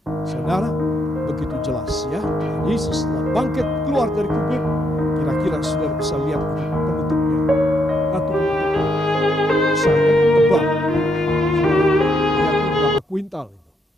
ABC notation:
X:1
M:6/8
L:1/8
Q:3/8=56
K:Ab
V:1 name="Viola"
z6 | z6 | z6 | z4 z G |
A2 c B2 E | F2 G A2 A |]
V:2 name="Grand piano"
A,,, E,, E c e A | A,,, E,, E c e A | A,,, E,, E c e A | A,,, E,, E d e G |
A,,, C [EA] G,,, B, E | A,,, E,, E C E,, A |]